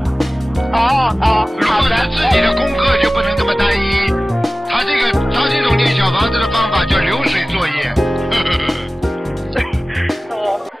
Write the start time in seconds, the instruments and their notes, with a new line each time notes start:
Already playing: analog synth bass C2, analog synth pad C3 A#3 D#4, grand piano A#4 F#5
0.05 kick, closed hi-hat
0.20 snare
0.41 closed hi-hat
0.55 grand piano C3 C4 D#4 A#4 F#5, kick, closed hi-hat
0.77 closed hi-hat
0.89 analog synth bass F1, analog synth pad F3 A4, closed hi-hat
1.10 analog synth bass C2, kick, closed hi-hat
1.26 grand piano F3 C4 D#4 A4 F5, kick, closed hi-hat
1.34 grand piano F#5
1.47 closed hi-hat
1.62 grand piano D#5 C6, snare
1.81 analog synth bass A1, kick, closed hi-hat
1.97 analog synth bass A1, grand piano C5 A5, closed hi-hat
2.17 grand piano A4 F5, snare, closed hi-hat
2.31 analog synth bass A#1, grand piano A#2 A#3 C#4 G4 C#5, flugelhorn D#5, kick, closed hi-hat
2.52 closed hi-hat
2.67 flugelhorn C#5, closed hi-hat
2.87 kick, closed hi-hat
3.03 snare
3.23 closed hi-hat
3.37 analog synth bass C2, grand piano A#2 A#3 C#4 G4 C5, flugelhorn A#4, kick, snare, closed hi-hat
3.59 analog synth bass C2, closed hi-hat
3.71 flugelhorn G4, closed hi-hat
3.92 kick, closed hi-hat
4.08 analog synth bass A#1, grand piano A#2 A#3 C#4 G4 C5, kick, closed hi-hat
4.29 analog synth bass A#2, flugelhorn F4, closed hi-hat
4.44 snare
4.65 closed hi-hat
4.80 flugelhorn G4, closed hi-hat
5.00 snare, closed hi-hat
5.13 analog synth bass C2, grand piano C3 C4 D#4 E4 G#4 A#4, flugelhorn G#4, kick, closed hi-hat
5.34 closed hi-hat
5.49 analog synth bass C3, closed hi-hat
5.70 grand piano C3 C4 D#4 E4 G#4 A#4, analog synth bass C3, kick, closed hi-hat
5.86 flugelhorn D#5, snare
6.06 closed hi-hat
6.20 analog synth bass C2, grand piano C3 C4 D#4 E4 G#4 A#4, kick, closed hi-hat
6.43 closed hi-hat
6.54 analog synth bass G#1, closed hi-hat
6.75 analog synth bass G#1, kick, closed hi-hat
6.90 grand piano C3 C4 D#4 E4 G#4 C5, kick, closed hi-hat
7.12 closed hi-hat
7.26 analog synth bass A#1, snare
7.48 analog synth bass A#1, closed hi-hat
7.62 closed hi-hat
7.82 analog synth bass F#1, closed hi-hat
7.96 analog synth bass F1, grand piano F3 C4 D#4 G4 G#4, kick, closed hi-hat
8.18 closed hi-hat
8.33 closed hi-hat
8.53 kick, closed hi-hat
8.69 snare
8.89 closed hi-hat
9.02 analog synth bass G1, grand piano F3 C4 D#4 G4 A#4, kick, snare, closed hi-hat
9.25 analog synth bass G1, closed hi-hat
9.37 closed hi-hat
9.58 kick, closed hi-hat
9.73 analog synth bass F1, kick, closed hi-hat
9.95 analog synth bass F2, closed hi-hat
10.09 grand piano G4 D#5, snare
10.30 grand piano A#4 G5, closed hi-hat
10.44 grand piano G#4 F5, open hi-hat
10.65 grand piano D#5, closed hi-hat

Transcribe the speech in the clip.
哦哦，如果是自己的功课，就不能这么单一。他这个他这种念小房子的方法叫流水作业。哦，